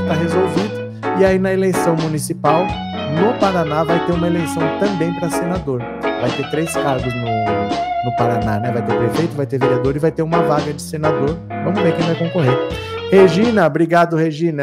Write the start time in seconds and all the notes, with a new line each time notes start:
Already playing: F#2
0.06 B2 F#3 A3 D#4
0.11 B4
0.31 C#4 D#4 F#4 A4, closed hi-hat
0.43 B2 F#3 A3 D#4
0.55 A2, snare, closed hi-hat
0.79 muted clean electric guitar stroke
1.03 C#4 D#4 F#4 A4, closed hi-hat
1.26 B1, kick, closed hi-hat
1.50 muted clean electric guitar stroke
1.73 D#2 B2 F#3 A3 C#4 D#4 F#4 A4, closed hi-hat
1.97 B1, muted clean electric guitar stroke, snare, closed hi-hat
2.45 C#4 D#4 F#4 G#4, closed hi-hat
2.50 G#5
2.57 B2 F#3 A3 D#4
2.69 F#2, muted clean electric guitar stroke, kick, closed hi-hat
2.74 F#5
2.93 B2 F#3 A3 D#4
2.98 D#5
3.16 A2 C#4 D#4 F#4 A4, closed hi-hat
3.21 C#5
3.30 B2 F#3 A3 D#4
3.40 E1, snare, closed hi-hat
3.45 B4
3.65 G#4, muted clean electric guitar stroke
3.88 C#4 D#4 F#4 A4, snare, closed hi-hat
4.12 F#1 D#4, kick, closed hi-hat
4.36 C#4, muted clean electric guitar stroke
4.60 F#2 E3 A#3 C#4 E4 G#4 A#4, closed hi-hat
4.65 C#4
4.83 A#1, muted clean electric guitar stroke, snare, closed hi-hat
5.31 C#2 C#4 E4 G#4 A#4, closed hi-hat
5.44 F#2 E3 A#3 C#4
5.55 C#2, muted clean electric guitar stroke, kick, closed hi-hat
5.80 F#2 E3 A#3 C#4
6.03 C#4 E4 G#4 A#4, closed hi-hat
6.08 F#5
6.16 F#2 E3 A#3 C#4
6.20 C#5
6.26 E2, snare, closed hi-hat
6.30 E5
6.43 F#5
6.52 C#5, muted clean electric guitar stroke
6.67 E5
6.74 C#4 E4 G#4 C#5, snare, closed hi-hat
6.79 F#5
6.91 C#5
6.98 C#2, kick, closed hi-hat
7.03 E5
7.23 muted clean electric guitar stroke
7.27 F5
7.46 F2 C#3 G#3 B3 D#4 F4 G#4 B4, closed hi-hat
7.70 C#2, muted clean electric guitar stroke, snare, closed hi-hat
8.17 D#4 F4 G#4 B4, closed hi-hat
8.29 C#3 G#3 B3 F4
8.40 G#2, muted clean electric guitar stroke, kick, closed hi-hat
8.64 C#3 G#3 B3 F4
8.88 B2 D#4 F4 G#4 B4, closed hi-hat
9.00 C#3 G#3 B3 F4
9.12 A#2, snare, closed hi-hat
9.36 muted clean electric guitar stroke
9.61 D#4 F4 G#4 B4, snare, closed hi-hat
9.84 C#2, kick, closed hi-hat
10.08 muted clean electric guitar stroke
10.31 C#3 G#3 B3 D#4 F4 G#4 B4, closed hi-hat
10.56 F2, muted clean electric guitar stroke, snare, closed hi-hat
11.03 G#2 D#4 F4 G#4 B4, closed hi-hat
11.15 C#3 G#3 B3 F4
11.27 G#2, muted clean electric guitar stroke, kick, closed hi-hat
11.50 C#3 G#3 B3 F4
11.75 D#4 F4 G#4 B4 E5, closed hi-hat
11.85 C#3 G#3 B3 F4
11.91 C#5
11.98 B2 A4, snare, closed hi-hat
12.14 E5
12.23 C#5, muted clean electric guitar stroke
12.38 A4
12.47 D#4 F4 G#4 B4 E5, closed hi-hat
12.61 C#5
12.70 F#1 A4, kick, closed hi-hat
12.93 muted clean electric guitar stroke
12.98 A#4
13.17 A#1 F#2 E3 A#3 C#4 E4 G#4 A#4, closed hi-hat
13.40 F#1, muted clean electric guitar stroke, snare, closed hi-hat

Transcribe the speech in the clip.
está resolvido, e aí na eleição municipal, no Paraná, vai ter uma eleição também para senador. Vai ter três cargos no, no Paraná, né? Vai ter prefeito, vai ter vereador e vai ter uma vaga de senador. Vamos ver quem vai concorrer. Regina, obrigado, Regina.